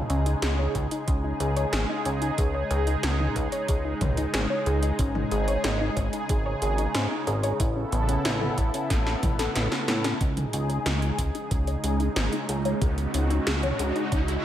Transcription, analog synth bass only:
0.10 0.35 C#2 medium
0.42 0.68 C#2 medium
0.75 0.88 C#2 loud
1.08 1.33 C#2 medium
1.40 1.66 C#2 medium
1.73 1.86 G#1 medium
2.06 2.31 C#2 medium
2.38 2.64 C#2 medium
2.71 2.96 C#2 medium
3.03 3.29 C#2 medium
3.36 3.49 C#2 loud
3.69 3.94 C#2 medium
4.01 4.27 C#2 medium
4.34 4.46 G#1 loud
4.66 4.92 C#2 medium
4.99 5.24 G#1 loud
5.32 5.57 G#1 medium
5.64 5.90 G#1 medium
5.97 6.09 G#1 loud
6.29 6.55 G#1 medium
6.62 6.87 G#1 medium
6.95 7.07 G#2 medium
7.27 7.53 G#1 medium
7.60 7.85 A1 loud
7.92 8.18 A1 medium
8.25 8.50 A1 medium
8.58 8.70 A1 medium
8.90 9.16 A1 medium
9.23 9.48 A1 medium
9.56 9.68 A1 medium
9.88 10.13 A2 medium
10.21 10.46 C#2 medium
10.53 10.79 C#2 medium
10.86 11.11 C#2 medium
11.19 11.31 C#2 loud
11.51 11.77 C#2 medium
11.84 12.09 C#2 medium
12.16 12.29 G#1 medium
12.49 12.74 C#2 medium
12.82 13.07 C#2 loud
13.14 13.40 C#2 medium
13.47 13.72 C#2 medium
13.79 13.92 C#2 medium
14.12 14.37 C#2 medium

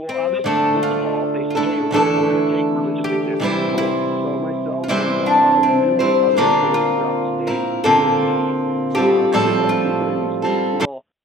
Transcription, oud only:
0.09 0.45 C4 medium
0.46 0.80 D4 medium
0.83 1.46 F4 medium
1.50 1.56 F4 soft
1.57 1.67 E4 medium
1.94 3.04 A4 medium
3.04 3.77 G4 medium
3.78 4.83 E4 medium
4.84 4.89 F4 medium
4.89 5.24 E4 medium
5.26 5.65 D4 medium
5.63 5.99 C4 medium
6.00 6.39 C4 medium
6.38 6.76 D4 medium
6.74 7.47 F4 medium
7.47 7.83 E4 medium
7.84 8.94 A4 medium
8.95 9.69 G4 medium
9.69 10.76 F4 medium
10.81 10.85 A4 medium

